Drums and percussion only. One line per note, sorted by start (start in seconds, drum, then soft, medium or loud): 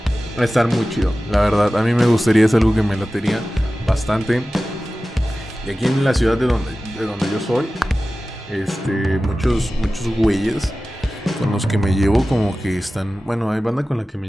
0.06 kick loud
0.06 crash loud
0.38 crash medium
0.70 snare loud
0.70 crash medium
1.02 kick medium
1.02 crash medium
1.34 kick loud
1.34 crash medium
1.53 snare soft
1.67 crash medium
1.99 snare loud
1.99 crash medium
2.30 crash medium
2.61 kick loud
2.61 crash medium
2.94 crash medium
3.25 snare loud
3.25 crash medium
3.57 kick medium
3.57 crash medium
3.89 kick loud
3.89 crash medium
4.21 crash medium
4.53 snare loud
4.53 crash medium
4.85 crash medium
5.03 snare soft
5.17 kick loud
5.17 crash loud
5.50 crash medium
5.83 snare loud
5.83 crash medium
6.16 kick loud
6.16 crash medium
6.50 kick loud
6.50 crash medium
6.85 crash medium
7.20 snare loud
7.20 crash medium
7.55 crash medium
7.75 snare soft
7.91 kick loud
7.91 crash loud
8.28 crash medium
8.68 snare medium
8.85 high tom medium
9.05 mid tom medium
9.24 floor tom loud
9.43 kick loud
9.43 crash loud
9.84 kick medium
9.84 crash medium
10.04 crash medium
10.24 kick medium
10.24 crash soft
10.44 crash medium
10.64 kick medium
10.64 crash medium
10.84 crash medium
11.04 kick medium
11.04 crash medium
11.26 snare medium
11.44 high tom loud
11.64 mid tom loud
11.83 mid tom loud
12.03 floor tom loud
12.15 kick loud
12.15 snare loud
12.15 crash medium